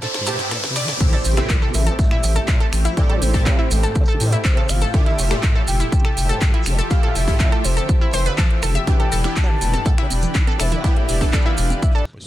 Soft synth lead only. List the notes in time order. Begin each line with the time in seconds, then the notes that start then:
Already playing: C5
0.51 B4
0.76 D5
1.00 C5
1.74 E5
1.99 E5
2.97 D5
3.22 C5
3.71 A4
4.45 C5
4.69 F5
4.94 E5
5.68 G5
5.92 G5
6.91 F5
7.15 E5
7.64 C5
8.87 G5
9.00 G5
9.37 A5
9.49 A5
9.86 G5
10.60 E5
10.84 G5
10.97 E5
11.33 D5
11.46 F5
11.83 E5
11.95 D5